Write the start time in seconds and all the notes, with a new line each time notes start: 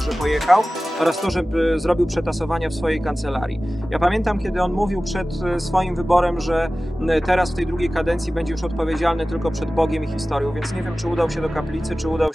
Already playing: E1 E3 B3 D4 F#4 G4
0.11 B4, snare
0.21 G4 B5, kick, closed hi-hat
0.32 B3 E4 G4 B4 D5 E5 E6
0.42 G4 B5, clap, closed hi-hat
0.54 B4
0.63 G4 B5, closed hi-hat
0.75 B3 E4 G4 D5 E5 E6, closed hi-hat
0.80 closed hi-hat
0.84 B3 E4 G4 D5 E5 B5 E6, closed hi-hat
0.96 G4, clap
1.06 G5, closed hi-hat
1.12 closed hi-hat
1.18 B3 E4 G4 D5 F#5 F#6, closed hi-hat
1.22 G#3, closed hi-hat
1.27 A1 G#3 A3 B3 C#4 E4, sub drop
1.59 G#3 B3 C#4 E4
1.90 G#3 B3 C#4 E4
2.12 clap
2.23 G#3 B3 C#4 E4
2.54 G#3 B3 C#4 E4
2.75 G#3 B3 C#4 E4
2.97 G#3 B3 C#4 E4
3.29 G#3 B3 C#4 E4
3.60 G#3 B3 C#4 E4
3.82 clap
3.93 G#3 B3 C#4 E4
4.24 G#3 B3 C#4 E4
4.37 clap
4.45 D1 D3 F3 A3 D4 E4 F4 A4
4.67 F3 A3 D4 E4
5.00 F3 A3 D4 E4
5.30 F3 A3 D4 E4
5.53 clap
5.63 F3 A3 D4 E4
5.94 F3 A3 D4 E4
6.15 E1 E3 G3 B3 D4 F#4 G4
6.37 G3 B3 D4 F#4
6.70 G3 B3 D4 F#4
7.00 G3 B3 D4 F#4
7.23 clap
7.34 G3 B3 D4 F#4
7.55 G3 B3 D4 F#4
7.76 G3 B3 D4 E4, clap
8.07 A1 G#3 A3 B3 C#4 E4
8.40 G#3 B3 C#4 E4
8.71 G#3 B3 C#4 E4
8.93 clap
9.04 G#3 B3 C#4 E4
9.35 G#3 B3 C#4 E4
9.56 G#3 B3 C#4 E4
9.77 G#3 B3 C#4 E4
10.10 G#3 B3 C#4 E4
10.41 G#3 B3 C#4 E4
10.63 clap
10.74 G#3 B3 C#4 E4
11.05 G#3 B3 C#4 E4
11.17 clap
11.26 D1 D3 F3 A3 D4 E4 F4 A4
11.47 F3 A3 D4 E4
11.80 F3 A3 D4 E4
12.11 F3 A3 D4 E4